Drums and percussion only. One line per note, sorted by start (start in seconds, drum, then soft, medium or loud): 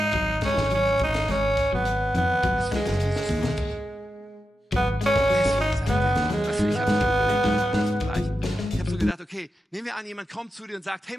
0.12 kick medium
0.12 closed hi-hat medium
0.41 kick medium
0.41 snare medium
0.41 closed hi-hat soft
0.57 snare medium
0.70 closed hi-hat medium
0.99 kick medium
0.99 closed hi-hat soft
1.14 snare medium
1.14 closed hi-hat soft
1.28 snare soft
1.28 closed hi-hat medium
1.57 kick medium
1.57 snare soft
1.57 closed hi-hat soft
1.85 closed hi-hat medium
2.15 closed hi-hat soft
2.43 kick medium
2.43 closed hi-hat medium
2.72 kick medium
2.72 snare medium
2.72 closed hi-hat medium
2.86 snare medium
2.86 closed hi-hat medium
3.00 closed hi-hat medium
3.16 snare medium
3.28 kick medium
3.28 snare soft
3.28 open hi-hat medium
3.43 snare medium
3.43 closed hi-hat medium
3.57 kick medium
3.57 crash medium
4.72 kick medium
4.72 closed hi-hat medium
5.01 snare soft
5.01 closed hi-hat soft
5.16 kick medium
5.16 snare medium
5.30 closed hi-hat medium
5.45 snare medium
5.58 open hi-hat medium
5.73 kick medium
5.73 closed hi-hat medium
5.86 snare soft
5.86 closed hi-hat medium
6.15 snare medium
6.15 closed hi-hat medium
6.30 snare soft
6.30 closed hi-hat medium
6.44 closed hi-hat medium
6.72 closed hi-hat soft
6.87 snare medium
6.87 closed hi-hat medium
7.00 kick medium
7.00 closed hi-hat medium
7.29 closed hi-hat medium
7.44 kick medium
7.44 snare medium
7.58 closed hi-hat medium
7.73 snare medium
7.87 closed hi-hat medium
8.00 kick medium
8.00 closed hi-hat medium
8.15 closed hi-hat medium
8.43 snare medium
8.43 closed hi-hat medium
8.59 snare soft
8.71 closed hi-hat medium
9.00 kick medium
9.00 closed hi-hat soft